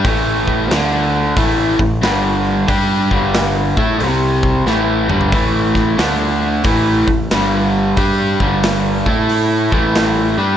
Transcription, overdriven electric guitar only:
X:1
M:4/4
L:1/8
Q:"Swing" 1/4=91
K:Am
V:1 name="Overdriven electric guitar" clef=bass
[A,,E,A,]2 [D,A,D]2 [A,,E,A,] [A,,E,] [G,,D,G,]2 | [G,DG] [G,,D,G,]2 [A,EA] [C,G,C]2 [A,,E,A,] [G,,D,G,] | [A,,E,A,]2 [D,A,D]2 [A,,E,A,] [A,,E,] [G,,D,G,]2 | [G,DG] [G,,D,G,]2 [A,EA]2 [A,,E,A,]2 [G,DG] |]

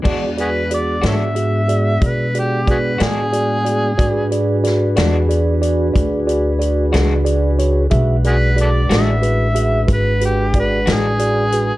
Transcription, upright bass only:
X:1
M:12/8
L:1/8
Q:3/8=61
K:Emix
V:1 name="Upright bass" clef=bass
E,,3 G,,3 B,,3 A,,3 | G,,3 E,,3 D,,3 C,,3 | B,,,3 A,,,3 G,,,3 A,,,3 |]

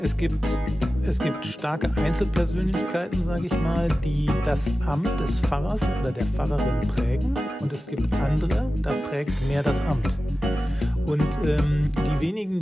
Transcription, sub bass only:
X:1
M:4/4
L:1/16
Q:"Swing 16ths" 1/4=78
K:F#
V:1 name="Sub bass" clef=bass
G,,,3 G,,, B,,,2 z3 A,,, G,,,2 G,,,2 z2 | F,,, z G,,, F,,, F,,,2 G,,,2 A,,, z F,,, A,,, F,,,2 =G,,, z | G,,,3 G,,, B,,,2 z3 A,,, G,,,2 G,,,2 z2 | F,,, z G,,, F,,, F,,,2 G,,,2 A,,, z F,,, A,,, F,,,2 =G,,, z |]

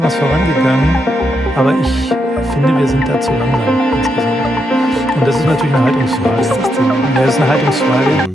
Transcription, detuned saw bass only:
X:1
M:4/4
L:1/16
Q:1/4=116
K:Bb
V:1 name="Detuned saw bass" clef=bass
z2 C,, z3 C,, z2 C,, C,, z3 C,, z | z2 B,,, z3 B,,, z2 B,,, B,,, z3 B,,, z | z2 B,,, z3 B,,, z2 B,,, B,,, z3 B,,, z | z2 C,, z3 C,, z2 C,, C,, z3 C,, z |]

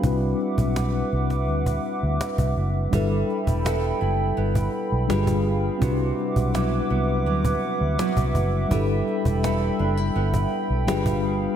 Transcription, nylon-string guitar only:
X:1
M:4/4
L:1/16
Q:1/4=83
K:G
V:1 name="Nylon-string guitar"
z16 | G,4 [B,EA]2 E2 B,4 G,4 | C,4 [F,B,E]2 B,2 F,4 [F,B,E]4 | G,4 [B,EA]2 D E B,4 G,4 |]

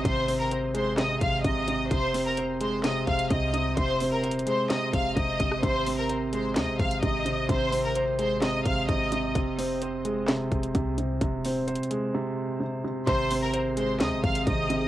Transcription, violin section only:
X:1
M:4/4
L:1/16
Q:1/4=129
K:Ab
V:1 name="Violin section"
[cc']3 [Bb] z2 [cc']2 [ee']2 [ff']2 [ee']4 | [cc']3 [Bb] z2 [cc']2 [ee']2 [ff']2 [ee']4 | [cc']3 [Bb] z2 [cc']2 [ee']2 [ff']2 [ee']4 | [cc']3 [Bb] z2 [cc']2 [ee']2 [ff']2 [ee']4 |
[cc']3 [Bb] z2 [cc']2 [ee']2 [ff']2 [ee']4 | z16 | z16 | [cc']3 [Bb] z2 [cc']2 [ee']2 [ff']2 [ee']4 |]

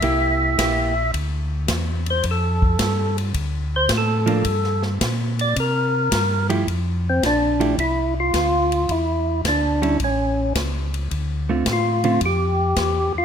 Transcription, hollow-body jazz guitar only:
X:1
M:4/4
L:1/8
Q:"Swing" 1/4=108
K:F
V:1 name="Hollow-body jazz guitar"
[B,EG]2 [B,EG] z4 z | z6 z [F,B,D] | z6 z [F,A,EG] | z3 [F,A,EG] z4 |
z3 [G,_DE] z4 | z [D,A,CF] z [D,A,CF] z4 |]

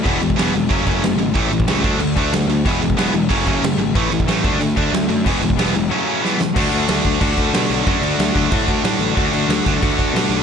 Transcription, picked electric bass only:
X:1
M:4/4
L:1/8
Q:1/4=184
K:Dlyd
V:1 name="Picked electric bass" clef=bass
E,,, E,,, E,,, =F,,, ^F,,, F,,, F,,, G,,, | A,,, A,,, C,, D,, D,, D,, D,, D,, | E,,, E,,, E,,, E,,, F,,, F,,, F,,, G,,, | A,,, A,,, A,,, D,, D,, D,, D,, F,, |
E,,, E,,, E,,, E,,, z4 | D,, D,, D,, D,, D,, D,, B,, B,,, | F,, D,, D,, D,, A,, D,, A,, A,,, | D,, D,, D,, D,, D,, D,, B,, B,,, |]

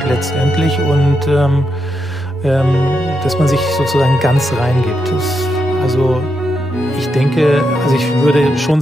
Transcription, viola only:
X:1
M:6/8
L:1/16
Q:3/8=58
K:F#m
V:1 name="Viola"
A8- A3 z | [K:F#] c A c A c A c A c A c A | F D F D F D F D F D F D | B, C B, C B, C B, C B, C B, C |]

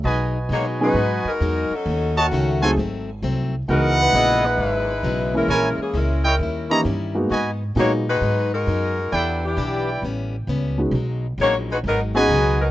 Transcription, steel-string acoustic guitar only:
X:1
M:4/4
L:1/8
Q:"Swing" 1/4=132
K:B
V:1 name="Steel-string acoustic guitar" clef=bass
[B,,F,G,D] z [B,,F,G,D] z [B,,F,G,D] z [B,,F,G,D] z | [D,=A,CF] z [D,A,CF] z [G,,F,A,^B,] z [G,,F,A,B,] z | [C,F,B,E] z [C,F,B,E] z [C,F,B,E] z [C,F,B,E] z | [A,,G,CE] z [A,,G,CE] z [D,=G,CE] z [D,G,CE] z |
[G,,F,B,D] z [G,,F,B,D] z [G,,F,B,D] z [G,,F,B,D] z | [E,B,=D=G] z [E,B,DG] z [=A,,=G,B,C] z [A,,G,B,C] z | [B,,F,G,D] z [B,,F,G,D] z [B,,F,G,D] z [B,,F,G,D] z |]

